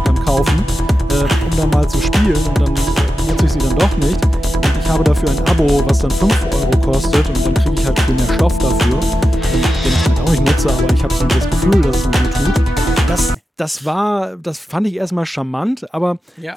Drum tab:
HH |xxoxxxoxxxoxxxox|xxoxxxoxxxooxxox|xxoxxxoxxxoxxxox|xxoxxxoxxxooxxox|
CP |----x-------x---|----x-----x-x---|----x-------x---|----x-------x---|
BD |o---o---o---o---|o---o---o---o---|o---o---o---o---|o---o---o---o---|

HH |xxoxxxoxxxoxxxox|xxoxxxoxxxooxxox|xxoxxxoxxxoxxxox|xxoxxxoxxxooxxox|
CP |----x-------x---|----x-----x-x---|----x-------x---|----x-------x---|
BD |o---o---o---o---|o---o---o---o---|o---o---o---o---|o---o---o---o---|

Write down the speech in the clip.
dann kaufen, mhm. äh, um dann mal zu spielen und dann äh, nutze ich sie dann doch nicht. Und ich habe dafür ein Abo, was dann 5 Euro kostet und dann kriege ich halt viel mehr Stoff dafür, ähm, den ich vielleicht auch nicht nutze, aber ich habe zumindest das Gefühl, dass es mir gut tut. Das, das war, das fand ich erstmal charmant, aber ja.